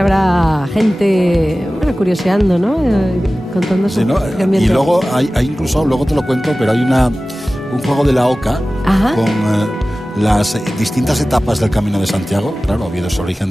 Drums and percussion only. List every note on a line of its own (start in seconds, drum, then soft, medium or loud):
0.08 kick loud
0.08 closed hi-hat medium
0.43 kick medium
0.43 closed hi-hat medium
0.80 finger snap medium
0.80 snare loud
0.80 closed hi-hat medium
1.13 closed hi-hat medium
1.34 kick medium
1.49 closed hi-hat medium
1.83 kick medium
1.83 closed hi-hat medium
2.19 finger snap medium
2.19 snare loud
2.19 closed hi-hat medium
2.41 kick loud
2.56 closed hi-hat medium
2.90 closed hi-hat medium
3.25 kick medium
3.25 closed hi-hat medium
3.62 finger snap medium
3.62 snare loud
3.62 closed hi-hat medium
3.95 closed hi-hat medium
4.17 kick medium
4.31 closed hi-hat medium
4.65 kick medium
4.65 closed hi-hat medium
5.02 finger snap medium
5.02 snare medium
5.02 closed hi-hat medium
5.37 kick medium
5.37 closed hi-hat medium
5.73 kick medium
5.73 closed hi-hat medium
6.08 kick medium
6.08 closed hi-hat medium
6.44 finger snap medium
6.44 snare loud
6.44 closed hi-hat medium
6.77 closed hi-hat medium
6.99 kick medium
7.13 closed hi-hat medium
7.48 kick medium
7.48 closed hi-hat medium
7.84 finger snap medium
7.84 snare medium
7.84 closed hi-hat medium
8.05 kick loud
8.21 closed hi-hat medium
8.55 closed hi-hat medium
8.92 closed hi-hat medium
9.26 finger snap medium
9.26 snare medium
9.26 closed hi-hat medium
9.60 closed hi-hat medium
9.81 kick medium
9.95 closed hi-hat medium
10.30 kick medium
10.30 closed hi-hat medium
10.67 finger snap medium
10.67 snare loud
10.67 closed hi-hat medium
11.03 closed hi-hat medium
11.37 kick loud
11.37 closed hi-hat medium
11.72 kick medium
11.72 closed hi-hat medium
12.09 finger snap medium
12.09 snare loud
12.09 closed hi-hat medium
12.42 closed hi-hat medium
12.64 kick medium
12.78 closed hi-hat medium
13.12 kick medium
13.12 closed hi-hat medium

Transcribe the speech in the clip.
habrá gente, bueno, curioseando, ¿no? Eh, contando su Y luego hay, hay, incluso, luego te lo cuento, pero hay una un juego de la OCA con eh, las distintas etapas del Camino de Santiago. Claro, Oviedo es origen